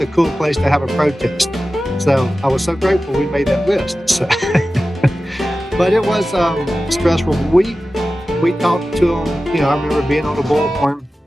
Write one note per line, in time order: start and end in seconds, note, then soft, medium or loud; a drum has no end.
0.00 0.20 D2 medium
0.00 0.13 C3 soft
0.00 0.13 G3 soft
0.00 0.13 A#3 medium
0.00 0.13 E4 medium
0.00 0.13 G4 medium
0.24 0.52 E2 medium
0.24 0.36 C3 medium
0.24 0.36 G3 medium
0.24 0.36 A#3 medium
0.24 0.36 E4 medium
0.24 0.56 G4 medium
0.24 0.36 G4 medium
0.24 snare medium
0.24 hi-hat pedal soft
0.24 ride medium
0.45 ride soft
0.56 1.08 F2 medium
0.56 0.78 F3 medium
0.56 1.46 C4 medium
0.56 0.78 C4 medium
0.56 1.46 D4 medium
0.56 0.78 D4 medium
0.56 1.46 F4 medium
0.56 0.89 A4 medium
0.56 1.46 A4 medium
0.56 0.78 A4 medium
0.56 ride medium
0.88 1.00 F3 medium
0.88 1.00 C4 medium
0.88 1.01 D4 medium
0.88 1.01 A4 medium
0.88 1.20 C5 medium
0.88 snare medium
0.88 hi-hat pedal medium
0.88 ride medium
1.09 ride soft
1.21 1.72 C2 medium
1.21 1.42 F3 medium
1.21 1.42 C4 medium
1.21 1.43 D4 medium
1.21 1.43 A4 medium
1.21 1.42 C5 medium
1.21 ride medium
1.41 1.53 G4 medium
1.53 1.64 F3 medium
1.53 1.64 C4 medium
1.53 1.65 D4 medium
1.53 1.74 A4 medium
1.53 1.65 A4 medium
1.53 snare medium
1.53 hi-hat pedal medium
1.53 ride medium
1.73 2.14 B4 medium
1.73 ride soft
1.85 2.37 G2 medium
1.85 2.06 D3 medium
1.85 2.06 F3 medium
1.85 2.06 B3 medium
1.85 2.75 B3 medium
1.85 2.75 D4 medium
1.85 2.06 D4 medium
1.85 2.75 F4 medium
1.85 2.06 G4 medium
1.85 2.75 G4 medium
1.85 ride medium
2.17 2.29 D3 medium
2.17 2.29 F3 medium
2.17 2.29 B3 medium
2.17 2.29 D4 medium
2.17 2.29 G4 medium
2.17 snare medium
2.17 hi-hat pedal medium
2.17 ride medium
2.38 ride soft
2.50 3.01 D2 medium
2.50 2.71 D3 soft
2.50 2.71 F3 medium
2.50 2.71 B3 medium
2.50 2.71 D4 medium
2.50 2.71 G4 medium
2.50 ride medium
2.81 2.93 D3 medium
2.81 2.93 F3 medium
2.81 2.93 B3 medium
2.81 2.93 D4 medium
2.81 3.14 G4 medium
2.81 2.93 G4 medium
2.81 snare medium
2.81 hi-hat pedal medium
2.81 ride medium
3.02 ride soft
3.13 3.40 C2 medium
3.13 3.34 C3 medium
3.13 3.35 F3 medium
3.13 3.35 A#3 medium
3.13 4.03 A#3 medium
3.13 4.03 C4 soft
3.13 3.35 F4 medium
3.13 4.03 F4 soft
3.13 4.03 G4 medium
3.13 3.35 G4 medium
3.13 3.47 A#4 medium
3.13 ride soft
3.46 3.73 C2 medium
3.46 3.57 C3 medium
3.46 3.57 F3 medium
3.46 3.57 A#3 medium
3.46 3.57 F4 medium
3.46 3.58 G4 medium
3.46 3.78 D5 loud
3.46 snare medium
3.46 hi-hat pedal medium
3.46 ride medium
3.67 ride soft
3.78 4.06 D2 medium
3.78 3.99 C3 medium
3.78 3.99 F3 medium
3.78 3.99 A#3 medium
3.78 3.99 F4 medium
3.78 3.99 G4 medium
3.78 4.32 C5 loud
3.78 ride medium
4.09 4.38 E2 medium
4.09 4.21 C3 medium
4.09 4.21 F3 medium
4.09 4.21 A#3 medium
4.09 4.21 F4 medium
4.09 4.22 G4 medium
4.09 snare medium
4.09 hi-hat pedal medium
4.09 ride medium
4.31 4.36 A#4 medium
4.31 ride soft
4.42 4.94 F2 medium
4.42 4.63 F3 medium
4.42 4.61 C4 medium
4.42 4.63 C4 medium
4.42 4.64 E4 medium
4.42 4.61 E4 medium
4.42 4.61 F4 soft
4.42 5.12 A4 medium
4.42 4.64 A4 medium
4.42 4.61 A4 medium
4.42 ride medium
4.74 4.85 F3 medium
4.74 4.86 C4 medium
4.74 4.86 E4 medium
4.74 4.86 A4 medium
4.74 snare medium
4.74 hi-hat pedal medium
4.74 ride medium
4.95 5.36 C4 medium
4.95 5.36 E4 medium
4.95 5.37 F4 medium
4.95 5.37 A4 medium
4.95 ride soft
5.06 5.58 C2 medium
5.06 5.27 F3 medium
5.06 5.28 C4 medium
5.06 5.28 E4 medium
5.06 5.28 A4 medium
5.06 ride medium
5.12 5.39 G4 medium
5.39 5.50 F3 medium
5.39 5.51 C4 medium
5.39 5.69 C4 medium
5.39 5.51 E4 medium
5.39 5.69 G4 medium
5.39 5.51 A4 medium
5.39 snare medium
5.39 hi-hat pedal medium
5.39 ride medium
5.60 ride soft
5.71 6.23 A#1 medium
5.71 5.92 D3 medium
5.71 5.92 F3 medium
5.71 5.93 A#3 medium
5.71 6.02 C4 medium
5.71 5.92 D4 medium
5.71 5.93 A4 medium
5.71 6.02 A4 medium
5.71 ride medium
6.02 6.14 D3 medium
6.02 6.15 F3 medium
6.02 6.14 A#3 medium
6.02 6.15 D4 medium
6.02 6.34 E4 medium
6.02 6.15 A4 medium
6.02 6.34 C5 medium
6.02 snare medium
6.02 hi-hat pedal medium
6.02 ride medium
6.24 6.34 C4 medium
6.24 6.35 D4 medium
6.24 6.35 E4 medium
6.24 6.35 A4 medium
6.24 ride medium
6.36 6.63 A1 medium
6.36 6.57 D3 medium
6.36 6.57 F3 medium
6.36 6.57 A#3 soft
6.36 6.57 D4 medium
6.36 6.56 E4 medium
6.36 6.57 A4 medium
6.36 6.55 C5 medium
6.56 6.63 C4 medium
6.56 6.61 A4 medium
6.66 6.95 G1 medium
6.66 6.79 D3 medium
6.66 6.79 F3 medium
6.66 6.79 A#3 medium
6.66 6.99 C4 medium
6.66 7.00 D4 medium
6.66 6.79 D4 medium
6.66 7.00 E4 medium
6.66 6.87 A4 medium
6.66 6.79 A4 medium
6.66 7.00 C5 medium
6.66 snare medium
6.66 hi-hat pedal medium
6.66 ride medium
6.71 6.88 C4 medium
6.87 7.30 A3 medium
6.87 7.29 F4 medium
6.87 ride soft
6.99 7.51 F1 medium
6.99 7.21 F3 medium
6.99 7.21 C4 medium
6.99 7.21 E4 medium
6.99 7.21 A4 medium
6.99 ride medium
7.31 7.43 F3 medium
7.31 7.80 C4 medium
7.31 7.43 C4 medium
7.31 7.80 E4 medium
7.31 7.43 E4 medium
7.31 7.80 F4 medium
7.31 7.80 A4 medium
7.31 7.44 A4 medium
7.31 snare medium
7.31 hi-hat pedal medium
7.31 ride medium
7.63 8.16 C2 medium
7.63 7.85 F3 medium
7.63 7.85 C4 medium
7.63 7.85 E4 medium
7.63 7.86 A4 medium
7.63 ride medium
7.95 8.08 F3 medium
7.95 8.27 C4 medium
7.95 8.08 C4 medium
7.95 8.08 E4 medium
7.95 8.25 A4 medium
7.95 8.08 A4 medium
7.95 snare medium
7.95 hi-hat pedal medium
7.95 ride medium
8.27 8.80 A#1 medium
8.27 8.50 D3 medium
8.27 8.50 F3 medium
8.27 8.50 A#3 medium
8.27 8.58 D4 medium
8.27 8.50 D4 medium
8.27 8.50 A4 medium
8.27 8.59 A#4 medium
8.27 ride medium
8.60 8.72 D3 medium
8.60 8.72 F3 medium
8.60 8.72 A#3 medium
8.60 9.10 A#3 medium
8.60 8.72 D4 medium
8.60 9.10 D4 medium
8.60 8.91 D4 medium
8.60 9.10 F4 medium
8.60 8.90 A4 medium
8.60 8.72 A4 medium
8.60 9.10 A4 medium
8.60 snare medium
8.60 hi-hat pedal medium
8.60 ride medium
8.81 ride soft
8.92 9.45 F1 medium
8.92 9.14 D3 soft
8.92 9.14 F3 medium
8.92 9.15 A#3 medium
8.92 9.15 D4 medium
8.92 9.43 D4 medium
8.92 9.47 A4 medium
8.92 9.15 A4 medium
8.92 ride medium
9.25 9.37 D3 medium
9.25 9.37 F3 medium
9.25 9.38 A#3 medium
9.25 9.38 D4 medium
9.25 9.38 A4 medium
9.25 snare medium
9.25 hi-hat pedal medium
9.25 ride medium
9.46 9.58 A3 medium
9.46 9.58 F4 medium
9.46 ride soft
9.57 10.10 C2 medium
9.57 9.79 C3 medium
9.57 9.79 G3 medium
9.57 9.76 A#3 medium
9.57 9.88 A#3 medium
9.57 9.79 A#3 medium
9.57 9.77 C4 soft
9.57 9.79 E4 medium
9.57 9.77 E4 medium
9.57 9.79 G4 medium
9.57 9.89 G4 medium
9.57 9.77 G4 medium
9.57 ride medium
9.90 10.01 C3 medium
9.90 10.02 G3 medium
9.90 10.02 A#3 medium
9.90 10.39 A#3 medium
9.90 10.02 E4 medium
9.90 10.39 G4 medium
9.90 10.02 G4 medium
9.90 snare medium
9.90 hi-hat pedal medium
9.90 ride medium
10.11 10.21 A#3 medium
10.11 10.21 C4 soft
10.11 10.22 E4 medium
10.11 10.22 A#4 medium
10.11 ride soft
10.22 10.74 G1 medium
10.22 10.43 C3 soft
10.22 10.44 G3 medium
10.22 10.44 A#3 medium
10.22 10.44 E4 medium
10.22 10.44 G4 medium
10.22 snare soft
10.33 snare medium
10.44 snare medium
10.54 10.66 C3 medium
10.54 10.66 G3 medium
10.54 10.66 A#3 medium
10.54 10.85 E4 medium
10.54 10.66 E4 medium
10.54 10.66 G4 medium
10.54 10.85 A#4 medium
10.54 snare medium
10.54 hi-hat pedal medium
10.75 kick medium
10.75 crash medium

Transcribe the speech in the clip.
a cool place to have a protest. So I was so grateful we made that list. So, but it was um, stressful. But we we talked to them. You know, I remember being on a bullhorn.